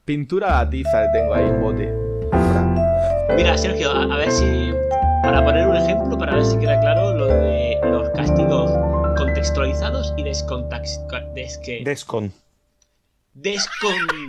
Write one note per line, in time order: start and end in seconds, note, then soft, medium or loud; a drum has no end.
0.49 1.42 D2 medium
0.85 1.17 E5 medium
1.18 1.37 D5 medium
1.34 1.76 B2 medium
1.34 1.76 E4 medium
1.34 1.76 A4 medium
1.34 1.76 C5 medium
1.38 1.42 C5 medium
1.46 2.18 A1 medium
1.46 2.29 A4 medium
2.22 2.32 D2 medium
2.32 2.43 D#2 medium
2.32 2.74 F3 medium
2.32 2.74 B3 medium
2.32 2.74 E4 medium
2.32 2.74 G4 medium
2.43 3.36 F1 medium
2.76 3.09 E5 medium
3.10 3.30 D5 loud
3.29 3.70 A3 medium
3.29 3.71 D4 medium
3.29 3.71 G4 medium
3.29 3.71 B4 medium
3.29 3.42 C5 loud
3.40 4.22 D2 medium
3.40 4.23 A4 medium
3.93 4.04 G3 medium
3.93 4.04 C4 medium
3.93 4.04 F4 soft
3.93 4.04 A4 medium
4.25 4.67 B2 medium
4.25 4.67 E4 medium
4.25 4.68 A4 medium
4.25 4.68 C5 medium
4.25 muted upright bass stroke soft
4.37 4.98 D2 medium
4.72 4.92 C5 medium
4.91 5.24 G5 medium
5.02 5.32 D#2 medium
5.23 5.65 B2 medium
5.23 5.65 E4 medium
5.23 5.65 A4 medium
5.23 5.65 C5 medium
5.23 5.35 F5 medium
5.33 6.27 D2 medium
5.33 5.96 E5 medium
5.67 5.86 F3 medium
5.67 5.86 B3 medium
5.67 5.86 E4 medium
5.67 5.86 G4 medium
5.99 6.18 G3 medium
5.99 6.18 C4 soft
5.99 6.18 F4 soft
5.99 6.18 G4 soft
6.30 7.24 A1 medium
6.30 6.49 G3 medium
6.30 6.50 C4 medium
6.30 6.50 F4 medium
6.30 6.50 A4 medium
6.65 6.98 E5 loud
6.97 7.06 D5 medium
7.19 7.30 C5 medium
7.28 8.10 D2 medium
7.28 7.47 A3 medium
7.28 7.48 D4 medium
7.28 7.48 G4 medium
7.28 7.48 B4 medium
7.28 8.11 D5 medium
7.82 7.92 B3 medium
7.82 7.92 E4 medium
7.82 7.93 A4 medium
7.82 7.93 C5 medium
8.14 11.64 D2 medium
8.14 muted upright bass stroke soft
8.19 11.67 D3 medium
8.24 11.66 D2 medium
8.24 11.69 F3 medium
8.28 11.72 C4 medium
8.28 11.67 D5 medium
8.34 11.74 E3 medium
8.39 11.77 G4 medium
8.58 11.66 B4 soft
8.66 11.70 D5 soft
8.74 11.74 F5 soft
8.83 11.78 A5 soft
8.93 11.83 C6 soft
9.04 11.89 E6 soft
9.16 11.95 G6 soft
9.28 12.01 B6 soft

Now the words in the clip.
Pintura a tiza, le tengo ahí un bote comprado. Mira, Sergio, a, a ver si. Para poner un ejemplo, para ver si queda claro lo de los castigos contextualizados y descontax... Desque, Descon. descon...